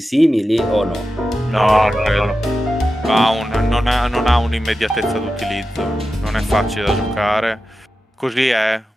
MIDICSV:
0, 0, Header, 1, 5, 480
1, 0, Start_track
1, 0, Key_signature, -2, "minor"
1, 0, Tempo, 370370
1, 757, Time_signature, 4, 2, 24, 8
1, 11245, End_track
2, 0, Start_track
2, 0, Title_t, "Upright piano"
2, 0, Program_c, 0, 0
2, 747, Note_on_c, 0, 58, 58
2, 753, Note_on_c, 0, 62, 51
2, 764, Note_on_c, 0, 69, 61
2, 766, Note_on_c, 0, 65, 52
2, 1476, Note_off_c, 0, 58, 0
2, 1479, Note_off_c, 0, 62, 0
2, 1484, Note_off_c, 0, 69, 0
2, 1485, Note_off_c, 0, 65, 0
2, 1516, Note_on_c, 0, 59, 53
2, 1521, Note_on_c, 0, 62, 46
2, 1533, Note_on_c, 0, 65, 46
2, 1534, Note_on_c, 0, 70, 55
2, 1689, Note_off_c, 0, 59, 0
2, 1691, Note_off_c, 0, 62, 0
2, 1697, Note_off_c, 0, 65, 0
2, 1698, Note_off_c, 0, 70, 0
2, 1735, Note_on_c, 0, 68, 57
2, 2021, Note_off_c, 0, 68, 0
2, 2037, Note_on_c, 0, 70, 73
2, 2202, Note_off_c, 0, 70, 0
2, 2223, Note_on_c, 0, 71, 66
2, 2495, Note_on_c, 0, 73, 82
2, 2505, Note_off_c, 0, 71, 0
2, 2671, Note_off_c, 0, 73, 0
2, 2703, Note_on_c, 0, 72, 65
2, 2966, Note_on_c, 0, 74, 78
2, 2986, Note_off_c, 0, 72, 0
2, 3146, Note_off_c, 0, 74, 0
2, 3147, Note_on_c, 0, 57, 51
2, 3154, Note_on_c, 0, 60, 47
2, 3155, Note_on_c, 0, 75, 64
2, 3168, Note_on_c, 0, 67, 53
2, 3171, Note_on_c, 0, 63, 47
2, 3449, Note_on_c, 0, 77, 71
2, 3451, Note_off_c, 0, 75, 0
2, 3628, Note_off_c, 0, 77, 0
2, 3633, Note_off_c, 0, 57, 0
2, 3637, Note_off_c, 0, 60, 0
2, 3641, Note_on_c, 0, 78, 69
2, 3644, Note_off_c, 0, 67, 0
2, 3646, Note_off_c, 0, 63, 0
2, 3928, Note_on_c, 0, 58, 60
2, 3935, Note_on_c, 0, 60, 59
2, 3941, Note_on_c, 0, 65, 56
2, 3948, Note_on_c, 0, 68, 72
2, 4095, Note_off_c, 0, 58, 0
2, 4098, Note_off_c, 0, 60, 0
2, 4101, Note_off_c, 0, 65, 0
2, 4105, Note_off_c, 0, 68, 0
2, 4548, Note_off_c, 0, 78, 0
2, 4579, Note_on_c, 0, 58, 60
2, 4583, Note_on_c, 0, 62, 52
2, 4589, Note_on_c, 0, 65, 52
2, 4596, Note_on_c, 0, 69, 64
2, 4861, Note_off_c, 0, 58, 0
2, 4863, Note_off_c, 0, 62, 0
2, 4866, Note_off_c, 0, 65, 0
2, 4870, Note_off_c, 0, 69, 0
2, 5373, Note_on_c, 0, 62, 54
2, 5376, Note_on_c, 0, 58, 63
2, 5386, Note_on_c, 0, 65, 60
2, 5393, Note_on_c, 0, 69, 70
2, 5536, Note_off_c, 0, 62, 0
2, 5537, Note_off_c, 0, 58, 0
2, 5542, Note_off_c, 0, 65, 0
2, 5546, Note_off_c, 0, 69, 0
2, 6351, Note_on_c, 0, 79, 77
2, 6509, Note_on_c, 0, 58, 57
2, 6516, Note_on_c, 0, 62, 53
2, 6516, Note_on_c, 0, 77, 67
2, 6517, Note_off_c, 0, 79, 0
2, 6517, Note_on_c, 0, 65, 49
2, 6529, Note_on_c, 0, 69, 59
2, 6784, Note_off_c, 0, 58, 0
2, 6788, Note_off_c, 0, 62, 0
2, 6788, Note_off_c, 0, 65, 0
2, 6794, Note_off_c, 0, 69, 0
2, 6809, Note_off_c, 0, 77, 0
2, 6828, Note_on_c, 0, 74, 63
2, 6995, Note_off_c, 0, 74, 0
2, 7022, Note_on_c, 0, 77, 63
2, 7472, Note_on_c, 0, 58, 53
2, 7482, Note_on_c, 0, 62, 47
2, 7490, Note_on_c, 0, 65, 52
2, 7502, Note_on_c, 0, 69, 59
2, 7738, Note_off_c, 0, 77, 0
2, 7745, Note_off_c, 0, 58, 0
2, 7750, Note_off_c, 0, 62, 0
2, 7754, Note_off_c, 0, 65, 0
2, 7760, Note_off_c, 0, 69, 0
2, 8432, Note_on_c, 0, 58, 61
2, 8433, Note_on_c, 0, 62, 56
2, 8440, Note_on_c, 0, 65, 56
2, 8440, Note_on_c, 0, 69, 68
2, 8448, Note_on_c, 0, 79, 69
2, 8610, Note_off_c, 0, 79, 0
2, 8614, Note_off_c, 0, 58, 0
2, 8614, Note_off_c, 0, 62, 0
2, 8618, Note_off_c, 0, 65, 0
2, 8618, Note_off_c, 0, 69, 0
2, 8911, Note_on_c, 0, 58, 61
2, 8913, Note_on_c, 0, 62, 56
2, 8919, Note_on_c, 0, 65, 56
2, 8924, Note_on_c, 0, 69, 65
2, 8932, Note_on_c, 0, 79, 74
2, 9184, Note_off_c, 0, 58, 0
2, 9185, Note_off_c, 0, 62, 0
2, 9188, Note_off_c, 0, 65, 0
2, 9191, Note_off_c, 0, 69, 0
2, 9205, Note_off_c, 0, 79, 0
2, 11245, End_track
3, 0, Start_track
3, 0, Title_t, "Upright bass"
3, 0, Program_c, 1, 32
3, 750, Note_on_c, 1, 31, 70
3, 1668, Note_off_c, 1, 31, 0
3, 1717, Note_on_c, 1, 28, 76
3, 2165, Note_off_c, 1, 28, 0
3, 2188, Note_on_c, 1, 30, 66
3, 2640, Note_off_c, 1, 30, 0
3, 2668, Note_on_c, 1, 33, 72
3, 3586, Note_off_c, 1, 33, 0
3, 3632, Note_on_c, 1, 38, 79
3, 4547, Note_off_c, 1, 38, 0
3, 4583, Note_on_c, 1, 31, 76
3, 5320, Note_off_c, 1, 31, 0
3, 5541, Note_on_c, 1, 38, 80
3, 6459, Note_off_c, 1, 38, 0
3, 6510, Note_on_c, 1, 31, 70
3, 7423, Note_off_c, 1, 31, 0
3, 7458, Note_on_c, 1, 38, 81
3, 7911, Note_off_c, 1, 38, 0
3, 7945, Note_on_c, 1, 30, 64
3, 8395, Note_off_c, 1, 30, 0
3, 8422, Note_on_c, 1, 31, 73
3, 8595, Note_off_c, 1, 31, 0
3, 8906, Note_on_c, 1, 31, 82
3, 9190, Note_off_c, 1, 31, 0
3, 11245, End_track
4, 0, Start_track
4, 0, Title_t, "Muted upright bass strokes"
4, 5366, Note_on_c, 9, 29, 35
4, 5496, Note_off_c, 9, 29, 0
4, 11245, End_track
5, 0, Start_track
5, 0, Title_t, "Drums"
5, 748, Note_on_c, 9, 51, 47
5, 878, Note_off_c, 9, 51, 0
5, 1225, Note_on_c, 9, 44, 57
5, 1225, Note_on_c, 9, 51, 54
5, 1355, Note_off_c, 9, 44, 0
5, 1355, Note_off_c, 9, 51, 0
5, 1706, Note_on_c, 9, 51, 57
5, 1835, Note_off_c, 9, 51, 0
5, 2183, Note_on_c, 9, 44, 55
5, 2183, Note_on_c, 9, 51, 54
5, 2312, Note_off_c, 9, 44, 0
5, 2312, Note_off_c, 9, 51, 0
5, 2492, Note_on_c, 9, 51, 35
5, 2622, Note_off_c, 9, 51, 0
5, 2668, Note_on_c, 9, 51, 46
5, 2797, Note_off_c, 9, 51, 0
5, 3151, Note_on_c, 9, 44, 48
5, 3151, Note_on_c, 9, 51, 64
5, 3280, Note_off_c, 9, 44, 0
5, 3280, Note_off_c, 9, 51, 0
5, 3630, Note_on_c, 9, 51, 54
5, 3760, Note_off_c, 9, 51, 0
5, 3934, Note_on_c, 9, 38, 43
5, 4064, Note_off_c, 9, 38, 0
5, 4105, Note_on_c, 9, 44, 43
5, 4105, Note_on_c, 9, 51, 61
5, 4235, Note_off_c, 9, 44, 0
5, 4235, Note_off_c, 9, 51, 0
5, 4416, Note_on_c, 9, 51, 37
5, 4545, Note_off_c, 9, 51, 0
5, 4590, Note_on_c, 9, 51, 50
5, 4720, Note_off_c, 9, 51, 0
5, 5069, Note_on_c, 9, 44, 58
5, 5069, Note_on_c, 9, 51, 58
5, 5199, Note_off_c, 9, 44, 0
5, 5199, Note_off_c, 9, 51, 0
5, 5373, Note_on_c, 9, 51, 41
5, 5503, Note_off_c, 9, 51, 0
5, 5543, Note_on_c, 9, 51, 53
5, 5673, Note_off_c, 9, 51, 0
5, 6028, Note_on_c, 9, 44, 47
5, 6028, Note_on_c, 9, 51, 63
5, 6158, Note_off_c, 9, 44, 0
5, 6158, Note_off_c, 9, 51, 0
5, 6329, Note_on_c, 9, 51, 37
5, 6459, Note_off_c, 9, 51, 0
5, 6506, Note_on_c, 9, 51, 50
5, 6636, Note_off_c, 9, 51, 0
5, 6983, Note_on_c, 9, 44, 52
5, 6983, Note_on_c, 9, 51, 63
5, 7112, Note_off_c, 9, 44, 0
5, 7112, Note_off_c, 9, 51, 0
5, 7286, Note_on_c, 9, 51, 41
5, 7416, Note_off_c, 9, 51, 0
5, 7456, Note_on_c, 9, 51, 57
5, 7585, Note_off_c, 9, 51, 0
5, 7757, Note_on_c, 9, 38, 46
5, 7887, Note_off_c, 9, 38, 0
5, 7934, Note_on_c, 9, 44, 41
5, 8064, Note_off_c, 9, 44, 0
5, 8098, Note_on_c, 9, 38, 52
5, 8228, Note_off_c, 9, 38, 0
5, 8259, Note_on_c, 9, 38, 61
5, 8388, Note_off_c, 9, 38, 0
5, 8411, Note_on_c, 9, 38, 63
5, 8424, Note_on_c, 9, 36, 69
5, 8540, Note_off_c, 9, 38, 0
5, 8553, Note_off_c, 9, 36, 0
5, 8904, Note_on_c, 9, 38, 69
5, 8904, Note_on_c, 9, 49, 76
5, 8905, Note_on_c, 9, 36, 81
5, 9033, Note_off_c, 9, 38, 0
5, 9033, Note_off_c, 9, 49, 0
5, 9034, Note_off_c, 9, 36, 0
5, 11245, End_track
0, 0, End_of_file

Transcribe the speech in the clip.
simili o no? No, no, no. Ma un, non, ha, non ha un'immediatezza d'utilizzo, non è facile da giocare. Così è,